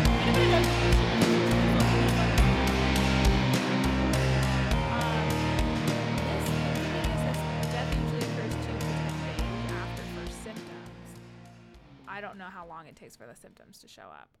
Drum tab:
RD |x-x-x-x-x-x-x-x-|x-x-x-x-x-x-x-x-|x-x-x-x-x-x-x-x-|x-x-x-x-x-x-x-x-|
SD |--------o-------|--------o-------|-------oo-------|--------o-------|
BD |o-----o---------|o-----o---------|o-----o---------|o-----o---------|

RD |x-x-x-x-x-x-x-x-|x-x-x-x-x-x-x-x-|
SD |--------o-------|--------o-------|
BD |o-----o---------|o-----o---------|